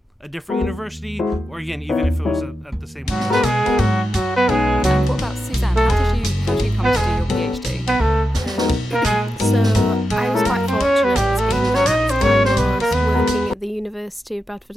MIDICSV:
0, 0, Header, 1, 7, 480
1, 0, Start_track
1, 0, Key_signature, 5, "minor"
1, 0, Tempo, 351700
1, 359, Time_signature, 4, 2, 24, 8
1, 18471, End_track
2, 0, Start_track
2, 0, Title_t, "Trumpet"
2, 0, Program_c, 0, 56
2, 4234, Note_on_c, 0, 66, 66
2, 4511, Note_off_c, 0, 66, 0
2, 4547, Note_on_c, 0, 71, 89
2, 4698, Note_on_c, 0, 68, 77
2, 4719, Note_off_c, 0, 71, 0
2, 5182, Note_on_c, 0, 66, 70
2, 5203, Note_off_c, 0, 68, 0
2, 5486, Note_off_c, 0, 66, 0
2, 5657, Note_on_c, 0, 66, 67
2, 5942, Note_off_c, 0, 66, 0
2, 5958, Note_on_c, 0, 71, 90
2, 6135, Note_on_c, 0, 68, 79
2, 6155, Note_off_c, 0, 71, 0
2, 6608, Note_off_c, 0, 68, 0
2, 6621, Note_on_c, 0, 66, 66
2, 6804, Note_off_c, 0, 66, 0
2, 7873, Note_on_c, 0, 69, 87
2, 8059, Note_on_c, 0, 68, 76
2, 8079, Note_off_c, 0, 69, 0
2, 8363, Note_off_c, 0, 68, 0
2, 9341, Note_on_c, 0, 71, 89
2, 9511, Note_on_c, 0, 68, 71
2, 9531, Note_off_c, 0, 71, 0
2, 9808, Note_off_c, 0, 68, 0
2, 10759, Note_on_c, 0, 71, 85
2, 10931, Note_on_c, 0, 69, 78
2, 10952, Note_off_c, 0, 71, 0
2, 11238, Note_off_c, 0, 69, 0
2, 12200, Note_on_c, 0, 70, 86
2, 12349, Note_off_c, 0, 70, 0
2, 12366, Note_on_c, 0, 68, 72
2, 12551, Note_off_c, 0, 68, 0
2, 13805, Note_on_c, 0, 68, 74
2, 14118, Note_on_c, 0, 69, 91
2, 14138, Note_off_c, 0, 68, 0
2, 14285, Note_on_c, 0, 70, 73
2, 14306, Note_off_c, 0, 69, 0
2, 14575, Note_off_c, 0, 70, 0
2, 14583, Note_on_c, 0, 72, 79
2, 14766, Note_on_c, 0, 73, 89
2, 14787, Note_off_c, 0, 72, 0
2, 15070, Note_on_c, 0, 71, 91
2, 15090, Note_off_c, 0, 73, 0
2, 15236, Note_on_c, 0, 67, 80
2, 15256, Note_off_c, 0, 71, 0
2, 15534, Note_on_c, 0, 69, 82
2, 15555, Note_off_c, 0, 67, 0
2, 15730, Note_on_c, 0, 71, 78
2, 15751, Note_off_c, 0, 69, 0
2, 16041, Note_on_c, 0, 73, 91
2, 16061, Note_off_c, 0, 71, 0
2, 16204, Note_on_c, 0, 75, 84
2, 16225, Note_off_c, 0, 73, 0
2, 16518, Note_on_c, 0, 72, 85
2, 16538, Note_off_c, 0, 75, 0
2, 16690, Note_on_c, 0, 73, 101
2, 16710, Note_off_c, 0, 72, 0
2, 16987, Note_off_c, 0, 73, 0
2, 16995, Note_on_c, 0, 72, 86
2, 17175, Note_on_c, 0, 71, 76
2, 17196, Note_off_c, 0, 72, 0
2, 17478, Note_off_c, 0, 71, 0
2, 17484, Note_on_c, 0, 70, 80
2, 17661, Note_on_c, 0, 71, 71
2, 17682, Note_off_c, 0, 70, 0
2, 18442, Note_off_c, 0, 71, 0
2, 18471, End_track
3, 0, Start_track
3, 0, Title_t, "Grand piano"
3, 0, Program_c, 1, 0
3, 672, Note_on_c, 1, 56, 53
3, 674, Note_on_c, 1, 66, 48
3, 678, Note_on_c, 1, 59, 48
3, 684, Note_on_c, 1, 70, 57
3, 822, Note_off_c, 1, 56, 0
3, 824, Note_off_c, 1, 66, 0
3, 826, Note_off_c, 1, 59, 0
3, 829, Note_off_c, 1, 70, 0
3, 1625, Note_on_c, 1, 56, 56
3, 1627, Note_on_c, 1, 66, 51
3, 1629, Note_on_c, 1, 64, 51
3, 1631, Note_on_c, 1, 72, 62
3, 1780, Note_off_c, 1, 56, 0
3, 1781, Note_off_c, 1, 66, 0
3, 1782, Note_off_c, 1, 64, 0
3, 1783, Note_off_c, 1, 72, 0
3, 2583, Note_on_c, 1, 59, 61
3, 2586, Note_on_c, 1, 63, 58
3, 2594, Note_on_c, 1, 73, 65
3, 2596, Note_on_c, 1, 64, 57
3, 2739, Note_off_c, 1, 59, 0
3, 2741, Note_off_c, 1, 63, 0
3, 2745, Note_off_c, 1, 73, 0
3, 2746, Note_off_c, 1, 64, 0
3, 3070, Note_on_c, 1, 55, 55
3, 3072, Note_on_c, 1, 63, 55
3, 3079, Note_on_c, 1, 64, 54
3, 3082, Note_on_c, 1, 73, 65
3, 3223, Note_off_c, 1, 55, 0
3, 3224, Note_off_c, 1, 63, 0
3, 3227, Note_off_c, 1, 64, 0
3, 3229, Note_off_c, 1, 73, 0
3, 4503, Note_on_c, 1, 56, 69
3, 4506, Note_on_c, 1, 59, 61
3, 4508, Note_on_c, 1, 70, 74
3, 4511, Note_on_c, 1, 66, 64
3, 4660, Note_off_c, 1, 56, 0
3, 4661, Note_off_c, 1, 59, 0
3, 4662, Note_off_c, 1, 70, 0
3, 4664, Note_off_c, 1, 66, 0
3, 4987, Note_on_c, 1, 59, 56
3, 4992, Note_on_c, 1, 66, 50
3, 4993, Note_on_c, 1, 56, 56
3, 4996, Note_on_c, 1, 70, 60
3, 5142, Note_off_c, 1, 59, 0
3, 5144, Note_off_c, 1, 56, 0
3, 5144, Note_off_c, 1, 66, 0
3, 5146, Note_off_c, 1, 70, 0
3, 6111, Note_on_c, 1, 59, 58
3, 6113, Note_on_c, 1, 61, 53
3, 6119, Note_on_c, 1, 71, 67
3, 6120, Note_on_c, 1, 63, 54
3, 7456, Note_off_c, 1, 59, 0
3, 7457, Note_off_c, 1, 61, 0
3, 7460, Note_off_c, 1, 63, 0
3, 7460, Note_off_c, 1, 71, 0
3, 8832, Note_on_c, 1, 54, 54
3, 8834, Note_on_c, 1, 61, 56
3, 8834, Note_on_c, 1, 64, 53
3, 8836, Note_on_c, 1, 68, 67
3, 8982, Note_off_c, 1, 54, 0
3, 8983, Note_off_c, 1, 61, 0
3, 8983, Note_off_c, 1, 64, 0
3, 8984, Note_off_c, 1, 68, 0
3, 9957, Note_on_c, 1, 55, 53
3, 9964, Note_on_c, 1, 59, 51
3, 9965, Note_on_c, 1, 61, 49
3, 9966, Note_on_c, 1, 69, 62
3, 10240, Note_off_c, 1, 55, 0
3, 10243, Note_off_c, 1, 59, 0
3, 10244, Note_off_c, 1, 61, 0
3, 10244, Note_off_c, 1, 69, 0
3, 11705, Note_on_c, 1, 54, 64
3, 11706, Note_on_c, 1, 63, 58
3, 11710, Note_on_c, 1, 59, 57
3, 11713, Note_on_c, 1, 70, 64
3, 11857, Note_off_c, 1, 54, 0
3, 11857, Note_off_c, 1, 63, 0
3, 11859, Note_off_c, 1, 59, 0
3, 11861, Note_off_c, 1, 70, 0
3, 12828, Note_on_c, 1, 54, 53
3, 12836, Note_on_c, 1, 59, 47
3, 12837, Note_on_c, 1, 63, 53
3, 12840, Note_on_c, 1, 70, 64
3, 13114, Note_off_c, 1, 54, 0
3, 13118, Note_off_c, 1, 59, 0
3, 13118, Note_off_c, 1, 63, 0
3, 13120, Note_off_c, 1, 70, 0
3, 13309, Note_on_c, 1, 54, 57
3, 13313, Note_on_c, 1, 63, 48
3, 13315, Note_on_c, 1, 59, 52
3, 13316, Note_on_c, 1, 70, 62
3, 13594, Note_off_c, 1, 54, 0
3, 13596, Note_off_c, 1, 63, 0
3, 13597, Note_off_c, 1, 59, 0
3, 13598, Note_off_c, 1, 70, 0
3, 14114, Note_on_c, 1, 56, 63
3, 14117, Note_on_c, 1, 61, 53
3, 14119, Note_on_c, 1, 64, 55
3, 14122, Note_on_c, 1, 70, 66
3, 14260, Note_off_c, 1, 56, 0
3, 14262, Note_off_c, 1, 61, 0
3, 14263, Note_off_c, 1, 64, 0
3, 14264, Note_off_c, 1, 70, 0
3, 16661, Note_on_c, 1, 66, 46
3, 16661, Note_on_c, 1, 70, 57
3, 16662, Note_on_c, 1, 56, 57
3, 16662, Note_on_c, 1, 59, 50
3, 16950, Note_off_c, 1, 56, 0
3, 16950, Note_off_c, 1, 59, 0
3, 16950, Note_off_c, 1, 66, 0
3, 16950, Note_off_c, 1, 70, 0
3, 17938, Note_on_c, 1, 56, 57
3, 17939, Note_on_c, 1, 59, 57
3, 17945, Note_on_c, 1, 70, 67
3, 17947, Note_on_c, 1, 66, 56
3, 18093, Note_off_c, 1, 56, 0
3, 18093, Note_off_c, 1, 59, 0
3, 18096, Note_off_c, 1, 70, 0
3, 18097, Note_off_c, 1, 66, 0
3, 18426, Note_on_c, 1, 66, 59
3, 18427, Note_on_c, 1, 56, 64
3, 18428, Note_on_c, 1, 59, 61
3, 18471, Note_off_c, 1, 56, 0
3, 18471, Note_off_c, 1, 59, 0
3, 18471, Note_off_c, 1, 66, 0
3, 18471, End_track
4, 0, Start_track
4, 0, Title_t, "Tenor saxophone"
4, 0, Program_c, 2, 66
4, 4217, Note_on_c, 2, 54, 55
4, 4502, Note_off_c, 2, 54, 0
4, 4526, Note_on_c, 2, 59, 77
4, 4707, Note_on_c, 2, 56, 67
4, 4727, Note_off_c, 2, 59, 0
4, 5175, Note_on_c, 2, 54, 56
4, 5195, Note_off_c, 2, 56, 0
4, 5482, Note_off_c, 2, 54, 0
4, 5672, Note_on_c, 2, 54, 56
4, 5950, Note_off_c, 2, 54, 0
4, 5960, Note_on_c, 2, 59, 79
4, 6143, Note_on_c, 2, 56, 66
4, 6163, Note_off_c, 2, 59, 0
4, 6600, Note_off_c, 2, 56, 0
4, 6608, Note_on_c, 2, 54, 65
4, 6897, Note_off_c, 2, 54, 0
4, 7858, Note_on_c, 2, 57, 74
4, 8049, Note_on_c, 2, 56, 61
4, 8069, Note_off_c, 2, 57, 0
4, 8358, Note_off_c, 2, 56, 0
4, 9324, Note_on_c, 2, 59, 75
4, 9496, Note_on_c, 2, 56, 57
4, 9517, Note_off_c, 2, 59, 0
4, 9801, Note_off_c, 2, 56, 0
4, 10749, Note_on_c, 2, 59, 80
4, 10919, Note_on_c, 2, 57, 65
4, 10939, Note_off_c, 2, 59, 0
4, 11231, Note_off_c, 2, 57, 0
4, 12177, Note_on_c, 2, 58, 72
4, 12329, Note_off_c, 2, 58, 0
4, 12337, Note_on_c, 2, 56, 66
4, 12637, Note_off_c, 2, 56, 0
4, 13796, Note_on_c, 2, 56, 65
4, 14104, Note_on_c, 2, 57, 73
4, 14125, Note_off_c, 2, 56, 0
4, 14288, Note_on_c, 2, 58, 63
4, 14308, Note_off_c, 2, 57, 0
4, 14571, Note_off_c, 2, 58, 0
4, 14579, Note_on_c, 2, 60, 77
4, 14762, Note_on_c, 2, 61, 79
4, 14783, Note_off_c, 2, 60, 0
4, 15069, Note_on_c, 2, 59, 75
4, 15089, Note_off_c, 2, 61, 0
4, 15264, Note_on_c, 2, 55, 65
4, 15285, Note_off_c, 2, 59, 0
4, 15553, Note_on_c, 2, 57, 71
4, 15573, Note_off_c, 2, 55, 0
4, 15735, Note_on_c, 2, 59, 66
4, 15755, Note_off_c, 2, 57, 0
4, 16043, Note_on_c, 2, 61, 79
4, 16064, Note_off_c, 2, 59, 0
4, 16214, Note_on_c, 2, 63, 73
4, 16234, Note_off_c, 2, 61, 0
4, 16528, Note_on_c, 2, 60, 72
4, 16549, Note_off_c, 2, 63, 0
4, 16715, Note_on_c, 2, 61, 78
4, 16735, Note_off_c, 2, 60, 0
4, 17008, Note_off_c, 2, 61, 0
4, 17016, Note_on_c, 2, 60, 66
4, 17190, Note_on_c, 2, 59, 61
4, 17210, Note_off_c, 2, 60, 0
4, 17480, Note_off_c, 2, 59, 0
4, 17488, Note_on_c, 2, 58, 71
4, 17664, Note_on_c, 2, 59, 60
4, 17685, Note_off_c, 2, 58, 0
4, 18444, Note_off_c, 2, 59, 0
4, 18471, End_track
5, 0, Start_track
5, 0, Title_t, "Upright bass"
5, 0, Program_c, 3, 32
5, 833, Note_on_c, 3, 39, 67
5, 1610, Note_off_c, 3, 39, 0
5, 1799, Note_on_c, 3, 39, 71
5, 2574, Note_off_c, 3, 39, 0
5, 2765, Note_on_c, 3, 39, 68
5, 3537, Note_off_c, 3, 39, 0
5, 3716, Note_on_c, 3, 39, 70
5, 4166, Note_off_c, 3, 39, 0
5, 4197, Note_on_c, 3, 44, 75
5, 4666, Note_off_c, 3, 44, 0
5, 4682, Note_on_c, 3, 47, 79
5, 4975, Note_off_c, 3, 47, 0
5, 5167, Note_on_c, 3, 44, 73
5, 5630, Note_off_c, 3, 44, 0
5, 5647, Note_on_c, 3, 42, 82
5, 6105, Note_off_c, 3, 42, 0
5, 6113, Note_on_c, 3, 35, 77
5, 6583, Note_off_c, 3, 35, 0
5, 6588, Note_on_c, 3, 37, 78
5, 7060, Note_off_c, 3, 37, 0
5, 7071, Note_on_c, 3, 33, 77
5, 7538, Note_off_c, 3, 33, 0
5, 7546, Note_on_c, 3, 35, 81
5, 8018, Note_off_c, 3, 35, 0
5, 8027, Note_on_c, 3, 28, 80
5, 8499, Note_off_c, 3, 28, 0
5, 8508, Note_on_c, 3, 30, 77
5, 8979, Note_off_c, 3, 30, 0
5, 8995, Note_on_c, 3, 32, 75
5, 9462, Note_off_c, 3, 32, 0
5, 9473, Note_on_c, 3, 28, 82
5, 9941, Note_off_c, 3, 28, 0
5, 9952, Note_on_c, 3, 33, 76
5, 10247, Note_off_c, 3, 33, 0
5, 10436, Note_on_c, 3, 35, 80
5, 10902, Note_off_c, 3, 35, 0
5, 10911, Note_on_c, 3, 37, 72
5, 11379, Note_off_c, 3, 37, 0
5, 11390, Note_on_c, 3, 40, 86
5, 11855, Note_off_c, 3, 40, 0
5, 11863, Note_on_c, 3, 47, 74
5, 12334, Note_off_c, 3, 47, 0
5, 12345, Note_on_c, 3, 46, 78
5, 12815, Note_off_c, 3, 46, 0
5, 12823, Note_on_c, 3, 44, 78
5, 13294, Note_off_c, 3, 44, 0
5, 13301, Note_on_c, 3, 42, 83
5, 13772, Note_off_c, 3, 42, 0
5, 13788, Note_on_c, 3, 46, 74
5, 14256, Note_off_c, 3, 46, 0
5, 14267, Note_on_c, 3, 42, 82
5, 14736, Note_off_c, 3, 42, 0
5, 14746, Note_on_c, 3, 40, 74
5, 15215, Note_off_c, 3, 40, 0
5, 15222, Note_on_c, 3, 33, 76
5, 15693, Note_off_c, 3, 33, 0
5, 15709, Note_on_c, 3, 32, 80
5, 16176, Note_off_c, 3, 32, 0
5, 16183, Note_on_c, 3, 34, 76
5, 16654, Note_off_c, 3, 34, 0
5, 16664, Note_on_c, 3, 32, 78
5, 17134, Note_off_c, 3, 32, 0
5, 17143, Note_on_c, 3, 35, 84
5, 17440, Note_off_c, 3, 35, 0
5, 17621, Note_on_c, 3, 39, 84
5, 18093, Note_off_c, 3, 39, 0
5, 18118, Note_on_c, 3, 40, 75
5, 18408, Note_off_c, 3, 40, 0
5, 18471, End_track
6, 0, Start_track
6, 0, Title_t, "Muted upright bass strokes"
6, 5008, Note_on_c, 9, 29, 35
6, 5145, Note_off_c, 9, 29, 0
6, 10271, Note_on_c, 9, 29, 35
6, 10408, Note_off_c, 9, 29, 0
6, 17463, Note_on_c, 9, 29, 36
6, 17599, Note_off_c, 9, 29, 0
6, 18429, Note_on_c, 9, 29, 34
6, 18471, Note_off_c, 9, 29, 0
6, 18471, End_track
7, 0, Start_track
7, 0, Title_t, "Drums"
7, 4198, Note_on_c, 9, 51, 56
7, 4334, Note_off_c, 9, 51, 0
7, 4366, Note_on_c, 9, 38, 28
7, 4502, Note_off_c, 9, 38, 0
7, 4525, Note_on_c, 9, 38, 36
7, 4662, Note_off_c, 9, 38, 0
7, 4686, Note_on_c, 9, 44, 50
7, 4686, Note_on_c, 9, 51, 57
7, 4822, Note_off_c, 9, 44, 0
7, 4822, Note_off_c, 9, 51, 0
7, 4994, Note_on_c, 9, 51, 37
7, 5131, Note_off_c, 9, 51, 0
7, 5166, Note_on_c, 9, 51, 52
7, 5302, Note_off_c, 9, 51, 0
7, 5647, Note_on_c, 9, 44, 45
7, 5647, Note_on_c, 9, 51, 54
7, 5784, Note_off_c, 9, 44, 0
7, 5784, Note_off_c, 9, 51, 0
7, 6125, Note_on_c, 9, 51, 46
7, 6261, Note_off_c, 9, 51, 0
7, 6601, Note_on_c, 9, 44, 57
7, 6601, Note_on_c, 9, 51, 57
7, 6737, Note_off_c, 9, 44, 0
7, 6737, Note_off_c, 9, 51, 0
7, 6911, Note_on_c, 9, 51, 35
7, 7048, Note_off_c, 9, 51, 0
7, 7081, Note_on_c, 9, 51, 52
7, 7217, Note_off_c, 9, 51, 0
7, 7561, Note_on_c, 9, 44, 46
7, 7561, Note_on_c, 9, 51, 55
7, 7697, Note_off_c, 9, 44, 0
7, 7697, Note_off_c, 9, 51, 0
7, 7877, Note_on_c, 9, 51, 38
7, 8013, Note_off_c, 9, 51, 0
7, 8047, Note_on_c, 9, 51, 55
7, 8183, Note_off_c, 9, 51, 0
7, 8523, Note_on_c, 9, 44, 54
7, 8523, Note_on_c, 9, 51, 65
7, 8660, Note_off_c, 9, 44, 0
7, 8660, Note_off_c, 9, 51, 0
7, 8833, Note_on_c, 9, 51, 40
7, 8970, Note_off_c, 9, 51, 0
7, 9000, Note_on_c, 9, 51, 48
7, 9137, Note_off_c, 9, 51, 0
7, 9478, Note_on_c, 9, 44, 48
7, 9478, Note_on_c, 9, 51, 58
7, 9482, Note_on_c, 9, 38, 32
7, 9615, Note_off_c, 9, 44, 0
7, 9615, Note_off_c, 9, 51, 0
7, 9619, Note_off_c, 9, 38, 0
7, 9795, Note_on_c, 9, 36, 43
7, 9931, Note_off_c, 9, 36, 0
7, 9958, Note_on_c, 9, 51, 51
7, 10095, Note_off_c, 9, 51, 0
7, 10433, Note_on_c, 9, 44, 50
7, 10433, Note_on_c, 9, 51, 52
7, 10570, Note_off_c, 9, 44, 0
7, 10570, Note_off_c, 9, 51, 0
7, 10746, Note_on_c, 9, 51, 53
7, 10882, Note_off_c, 9, 51, 0
7, 11388, Note_on_c, 9, 44, 46
7, 11392, Note_on_c, 9, 38, 36
7, 11524, Note_off_c, 9, 44, 0
7, 11528, Note_off_c, 9, 38, 0
7, 11547, Note_on_c, 9, 38, 45
7, 11684, Note_off_c, 9, 38, 0
7, 11709, Note_on_c, 9, 38, 67
7, 11846, Note_off_c, 9, 38, 0
7, 11864, Note_on_c, 9, 51, 70
7, 11869, Note_on_c, 9, 36, 67
7, 12000, Note_off_c, 9, 51, 0
7, 12005, Note_off_c, 9, 36, 0
7, 12345, Note_on_c, 9, 44, 53
7, 12345, Note_on_c, 9, 51, 57
7, 12482, Note_off_c, 9, 44, 0
7, 12482, Note_off_c, 9, 51, 0
7, 12824, Note_on_c, 9, 51, 56
7, 12961, Note_off_c, 9, 51, 0
7, 13145, Note_on_c, 9, 38, 47
7, 13281, Note_off_c, 9, 38, 0
7, 13302, Note_on_c, 9, 44, 53
7, 13302, Note_on_c, 9, 51, 59
7, 13438, Note_off_c, 9, 44, 0
7, 13438, Note_off_c, 9, 51, 0
7, 13787, Note_on_c, 9, 51, 54
7, 13924, Note_off_c, 9, 51, 0
7, 14264, Note_on_c, 9, 44, 48
7, 14264, Note_on_c, 9, 51, 61
7, 14401, Note_off_c, 9, 44, 0
7, 14401, Note_off_c, 9, 51, 0
7, 14577, Note_on_c, 9, 51, 39
7, 14714, Note_off_c, 9, 51, 0
7, 14744, Note_on_c, 9, 51, 51
7, 14881, Note_off_c, 9, 51, 0
7, 15226, Note_on_c, 9, 44, 51
7, 15226, Note_on_c, 9, 51, 56
7, 15362, Note_off_c, 9, 44, 0
7, 15362, Note_off_c, 9, 51, 0
7, 15538, Note_on_c, 9, 51, 38
7, 15674, Note_off_c, 9, 51, 0
7, 15700, Note_on_c, 9, 51, 60
7, 15836, Note_off_c, 9, 51, 0
7, 15870, Note_on_c, 9, 38, 28
7, 16007, Note_off_c, 9, 38, 0
7, 16029, Note_on_c, 9, 38, 39
7, 16165, Note_off_c, 9, 38, 0
7, 16183, Note_on_c, 9, 44, 55
7, 16183, Note_on_c, 9, 51, 63
7, 16319, Note_off_c, 9, 44, 0
7, 16319, Note_off_c, 9, 51, 0
7, 16502, Note_on_c, 9, 51, 40
7, 16639, Note_off_c, 9, 51, 0
7, 16664, Note_on_c, 9, 51, 53
7, 16801, Note_off_c, 9, 51, 0
7, 16990, Note_on_c, 9, 38, 44
7, 17126, Note_off_c, 9, 38, 0
7, 17153, Note_on_c, 9, 44, 44
7, 17153, Note_on_c, 9, 51, 53
7, 17289, Note_off_c, 9, 44, 0
7, 17289, Note_off_c, 9, 51, 0
7, 17471, Note_on_c, 9, 51, 41
7, 17608, Note_off_c, 9, 51, 0
7, 17636, Note_on_c, 9, 51, 54
7, 17773, Note_off_c, 9, 51, 0
7, 18115, Note_on_c, 9, 44, 58
7, 18115, Note_on_c, 9, 51, 59
7, 18251, Note_off_c, 9, 44, 0
7, 18251, Note_off_c, 9, 51, 0
7, 18471, End_track
0, 0, End_of_file